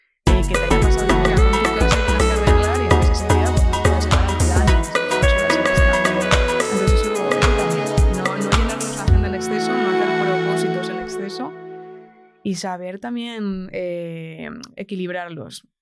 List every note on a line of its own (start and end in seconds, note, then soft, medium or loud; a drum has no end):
0.27 0.69 F#1 loud
0.27 1.91 E3 medium
0.27 1.91 A3 medium
0.27 0.39 E4 medium
0.27 0.40 F#4 medium
0.27 1.91 F#4 medium
0.27 0.40 A4 loud
0.27 kick loud
0.27 high agogo medium
0.27 shaker medium
0.43 shaker medium
0.55 0.70 B4 loud
0.55 cross-stick medium
0.55 shaker medium
0.70 1.08 F#1 loud
0.70 0.79 E4 medium
0.70 0.80 F#4 medium
0.70 0.80 A4 medium
0.70 0.85 A4 loud
0.70 high agogo medium
0.70 shaker medium
0.82 1.39 F#4 loud
0.82 kick medium
0.82 shaker medium
0.98 shaker medium
1.09 1.39 F#1 loud
1.09 1.22 E4 medium
1.09 1.22 F#4 medium
1.09 1.22 A4 medium
1.09 cross-stick loud
1.09 high agogo medium
1.09 shaker medium
1.25 cross-stick loud
1.25 shaker medium
1.37 1.79 A1 medium
1.37 1.83 A4 loud
1.37 kick loud
1.37 shaker medium
1.53 high agogo medium
1.53 shaker medium
1.65 1.77 E4 medium
1.65 1.77 F#4 medium
1.65 1.77 A4 medium
1.65 cross-stick loud
1.65 shaker medium
1.80 1.92 A1 medium
1.80 2.20 B4 loud
1.80 shaker soft
1.92 kick loud
1.92 clap loud
1.92 low woodblock medium
1.92 shaker medium
2.08 2.19 B1 medium
2.08 high agogo medium
2.08 shaker medium
2.20 2.46 B1 medium
2.20 2.38 A4 loud
2.20 cross-stick medium
2.20 open hi-hat medium
2.20 shaker loud
2.36 3.46 G#4 loud
2.36 shaker medium
2.47 2.89 E2 loud
2.47 4.65 G#3 medium
2.47 2.60 D#4 medium
2.47 6.56 D#4 medium
2.47 2.60 F#4 medium
2.47 4.65 F#4 medium
2.47 2.60 G#4 loud
2.47 kick loud
2.47 high agogo medium
2.47 shaker medium
2.63 shaker medium
2.75 shaker loud
2.90 3.28 D#2 medium
2.90 3.00 D#4 medium
2.90 3.00 F#4 medium
2.90 3.00 G#4 medium
2.90 cross-stick loud
2.90 high agogo medium
2.90 shaker medium
3.02 kick loud
3.02 shaker medium
3.18 shaker medium
3.30 3.83 E2 loud
3.30 3.42 D#4 medium
3.30 3.42 F#4 medium
3.30 3.42 G#4 medium
3.30 high agogo medium
3.30 shaker medium
3.46 shaker medium
3.57 kick loud
3.57 shaker medium
3.73 high agogo medium
3.73 shaker medium
3.85 4.11 D#2 medium
3.85 3.97 D#4 medium
3.85 3.97 F#4 medium
3.85 3.97 G#4 medium
3.85 cross-stick medium
3.85 shaker medium
4.01 shaker medium
4.12 4.39 E2 loud
4.12 kick loud
4.12 clap medium
4.12 low woodblock medium
4.12 shaker medium
4.28 high agogo medium
4.28 shaker medium
4.40 4.55 D#2 medium
4.40 open hi-hat medium
4.40 shaker loud
4.56 4.67 C#2 medium
4.56 shaker medium
4.67 6.58 E2 medium
4.67 6.58 F#3 medium
4.67 9.04 B3 medium
4.67 4.80 D#4 medium
4.67 4.80 E4 medium
4.67 6.58 E4 medium
4.67 4.80 F#4 medium
4.67 4.80 B4 loud
4.67 kick loud
4.67 high agogo medium
4.67 shaker medium
4.83 shaker medium
4.95 5.10 B4 loud
4.95 cross-stick medium
4.95 shaker medium
5.11 5.20 D#4 medium
5.11 5.20 E4 medium
5.11 5.20 F#4 medium
5.11 5.20 B4 medium
5.11 5.22 B4 loud
5.11 high agogo medium
5.11 shaker medium
5.22 5.63 C#5 loud
5.22 kick medium
5.22 shaker medium
5.38 shaker medium
5.50 5.62 D#4 medium
5.50 5.62 E4 medium
5.50 5.63 F#4 medium
5.50 5.63 B4 medium
5.50 cross-stick loud
5.50 high agogo medium
5.50 shaker medium
5.66 6.23 C#5 loud
5.66 cross-stick loud
5.66 shaker medium
5.77 kick loud
5.77 shaker medium
5.93 high agogo medium
5.93 shaker medium
6.05 6.17 D#4 medium
6.05 6.17 E4 medium
6.05 6.18 F#4 medium
6.05 6.18 B4 medium
6.05 cross-stick loud
6.05 shaker loud
6.21 6.62 B4 loud
6.21 shaker soft
6.32 kick loud
6.32 clap medium
6.32 low woodblock medium
6.32 shaker medium
6.48 high agogo medium
6.48 shaker medium
6.60 9.05 C#3 medium
6.60 9.05 A3 medium
6.60 9.05 D#4 medium
6.60 7.17 A4 loud
6.60 cross-stick medium
6.60 open hi-hat medium
6.60 shaker loud
6.76 shaker medium
6.88 kick loud
6.88 shaker medium
7.03 shaker medium
7.15 8.26 G#4 loud
7.15 shaker medium
7.31 cross-stick medium
7.31 shaker medium
7.43 kick loud
7.43 clap medium
7.43 shaker medium
7.59 shaker medium
7.70 shaker medium
7.86 shaker medium
7.98 kick loud
7.98 shaker medium
8.14 shaker medium
8.26 cross-stick medium
8.26 shaker medium
8.41 shaker medium
8.53 kick medium
8.53 clap medium
8.53 shaker medium
8.69 shaker medium
8.81 open hi-hat medium
8.81 shaker loud
8.97 shaker medium
9.08 12.04 E3 medium
9.08 12.04 A3 medium
9.08 12.04 F#4 medium
9.08 12.04 F#4 loud
9.08 kick loud
9.08 floor tom loud